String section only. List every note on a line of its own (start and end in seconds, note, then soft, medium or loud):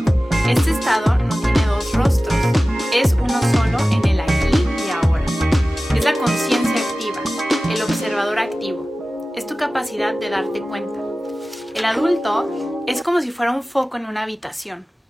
0.07 4.00 C#4 medium
0.07 4.00 G#4 medium
0.07 2.03 C6 medium
2.05 4.02 A#5 medium
4.03 7.96 G4 medium
4.03 7.96 D#5 medium
4.03 6.00 C#6 medium
6.02 7.98 C6 medium
8.00 11.93 C#4 medium
8.00 11.93 A#4 medium
8.00 9.97 C5 medium
8.00 11.93 G#5 medium
11.97 13.02 D#4 medium
11.97 13.02 G5 medium